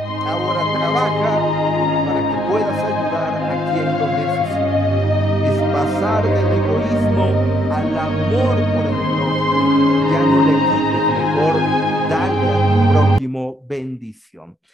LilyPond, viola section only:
\new Staff \with { instrumentName = "Viola section" } { \time 4/4 \key aes \major \tempo 4 = 55 << { ees'8 g'8 f'4 ees'8 ees'8 f'4 | g'2. ees'4 | ees'4 des'8 c'8 f'8 ees'8 ees'4 | } \\ { c'4 ees'8 des'8 c'4 c'4 | des'8 ees'4. bes8 c'8 bes4 | c'8 des'8 ees'4 c'4 c'8 bes8 | } >> }